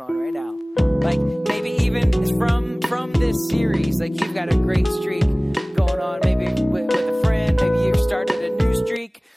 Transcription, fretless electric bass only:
0.80 1.28 C#2 loud
1.79 2.09 B1 medium
2.16 2.45 B1 medium
3.15 3.35 C#2 medium
3.52 4.00 C#2 loud
4.51 4.82 B1 medium
5.22 5.51 C#2 medium
6.24 6.73 B1 loud
7.24 7.55 A1 medium
7.61 7.90 A1 loud
8.60 8.80 B1 medium

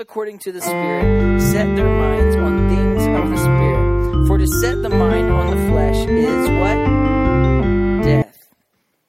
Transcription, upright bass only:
1.02 1.43 G1 medium
1.41 1.71 D2 medium
1.80 2.10 G1 medium
2.19 2.49 D2 medium
2.58 2.87 G1 medium
2.96 3.37 G1 medium
3.35 3.65 C2 medium
3.74 4.04 G1 medium
4.13 4.43 C2 medium
4.52 4.82 G1 medium
4.91 5.31 G1 medium
5.30 5.59 D2 medium
5.68 5.98 G1 medium
6.07 6.37 D2 medium
6.47 6.76 G1 medium
6.86 7.27 G1 medium
7.25 7.55 C2 medium
7.64 7.94 G1 medium
8.03 8.22 C2 medium

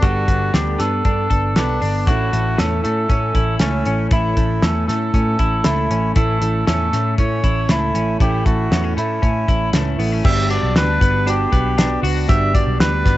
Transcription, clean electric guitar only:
0.00 2.07 G3 medium
0.00 0.27 B3 medium
0.00 0.52 D4 medium
0.00 1.30 A4 medium
0.28 0.78 B3 medium
0.53 1.04 D4 soft
0.79 1.55 B3 soft
1.05 1.80 D4 medium
1.30 2.07 A4 medium
1.56 2.12 B3 medium
1.81 2.12 D4 medium
2.07 4.10 A2 medium
2.07 3.34 E4 medium
2.33 2.83 A3 medium
2.58 3.08 C#4 soft
2.84 3.60 A3 medium
3.09 3.85 C#4 medium
3.35 4.11 E4 medium
3.61 4.36 A3 medium
3.87 4.61 C#4 medium
4.11 6.15 A2 medium
4.11 5.38 E4 medium
4.37 4.87 A3 medium
4.63 5.13 C#4 medium
4.88 5.64 A3 medium
5.14 5.89 C#4 medium
5.39 6.15 E4 medium
5.65 6.40 A3 medium
5.91 6.66 C#4 medium
6.16 8.19 A2 medium
6.16 7.43 E4 medium
6.42 6.92 A3 medium
6.67 7.17 C#4 medium
6.93 7.68 A3 soft
7.18 7.94 C#4 medium
7.44 8.20 E4 medium
7.69 8.44 A3 medium
7.95 8.71 C#4 medium
8.20 10.25 A2 medium
8.20 9.47 E4 medium
8.45 8.96 A3 medium
8.71 8.84 B3 medium
8.84 9.21 C#4 soft
8.97 9.72 A3 soft
9.22 9.99 C#4 medium
9.49 10.30 E4 medium
9.73 10.30 A3 medium
9.99 10.12 B3 medium
10.12 10.30 C#4 soft
10.25 12.28 G3 medium
10.50 11.25 D4 medium
11.01 11.52 B3 medium
11.27 11.77 D4 medium
11.52 13.05 B3 medium
11.78 12.53 D4 medium
12.03 13.17 F#4 medium
12.29 13.17 G3 medium
12.54 13.17 D4 medium
13.05 13.17 B3 medium

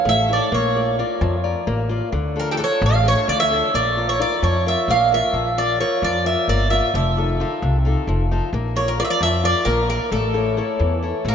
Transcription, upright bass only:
0.05 0.38 A1 medium
0.52 1.00 A#1 medium
1.21 1.53 F2 loud
1.67 1.99 A1 loud
2.12 2.61 D2 medium
2.82 3.14 A1 loud
3.28 3.60 D2 medium
3.74 4.22 A#1 medium
4.43 4.75 F2 loud
4.88 5.20 A#1 medium
5.33 5.81 A#1 medium
6.02 6.34 F2 medium
6.48 6.80 G1 medium
6.94 7.42 F1 medium
7.62 7.94 C2 loud
8.07 8.39 F1 medium
8.53 9.00 A#1 medium
9.21 9.53 F2 loud
9.66 9.98 A#1 medium
10.12 10.59 A1 medium
10.80 11.12 E2 medium
11.25 11.35 A1 medium

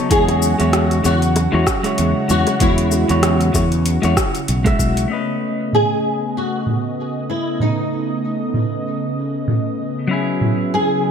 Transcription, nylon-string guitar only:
0.11 1.01 G#4 loud
1.05 1.95 F#4 loud
2.30 2.62 F#4 medium
2.61 4.44 E4 loud
5.75 6.32 G#4 medium
6.37 7.29 F#4 medium
7.30 7.62 E4 medium
7.62 9.76 D#4 medium
10.74 11.10 G#4 medium

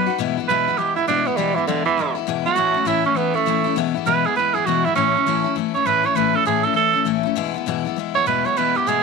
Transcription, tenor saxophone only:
0.00 0.17 B4 loud
0.48 0.79 B4 loud
0.78 0.95 G4 medium
0.96 1.07 E4 medium
1.08 1.28 D4 loud
1.27 1.38 B3 medium
1.37 1.56 G3 medium
1.55 1.66 E3 loud
1.67 1.85 D3 medium
1.86 2.15 E3 loud
2.46 2.89 F#4 loud
2.87 3.05 E4 loud
3.06 3.18 C#4 loud
3.17 3.37 B3 medium
3.35 3.75 A3 loud
4.06 4.27 B4 loud
4.26 4.36 G#4 medium
4.36 4.56 B4 medium
4.54 4.67 G#4 medium
4.66 4.86 F#4 medium
4.85 4.95 E4 loud
4.96 5.54 C#4 loud
5.75 5.88 C#5 medium
5.86 6.07 B4 loud
6.06 6.18 C#5 medium
6.16 6.37 B4 medium
6.35 6.46 A4 loud
6.47 6.66 G#4 loud
6.64 6.75 A4 medium
6.76 7.05 A4 loud
8.15 8.26 C#5 loud
8.27 8.47 B4 medium
8.46 8.59 C#5 loud
8.58 8.78 B4 medium
8.76 8.89 G4 loud
8.87 9.02 G#4 loud

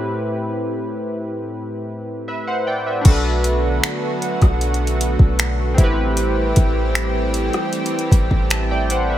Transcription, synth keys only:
0.00 2.60 A2 medium
0.00 2.61 C4 medium
0.00 2.63 E4 medium
0.00 2.64 G4 medium
0.00 2.26 B4 medium
2.28 2.46 B4 soft
2.28 2.46 E5 medium
2.47 2.66 C5 medium
2.47 2.66 F#5 medium
2.67 2.85 D5 medium
2.67 2.85 G5 medium
2.86 3.10 B4 medium
2.86 3.23 E5 medium
3.01 5.72 D4 medium
3.01 5.74 F#4 medium
3.08 5.75 A4 medium
3.08 5.77 B4 medium
5.74 8.84 C4 medium
5.74 8.85 E4 medium
5.81 8.87 G4 medium
5.81 8.11 B4 medium
8.51 8.70 E5 medium
8.51 8.70 A5 medium
8.71 8.89 D5 medium
8.71 8.89 G5 medium
8.91 9.09 C5 medium
8.91 9.09 F#5 medium
9.10 9.18 B4 medium
9.10 9.18 E5 medium

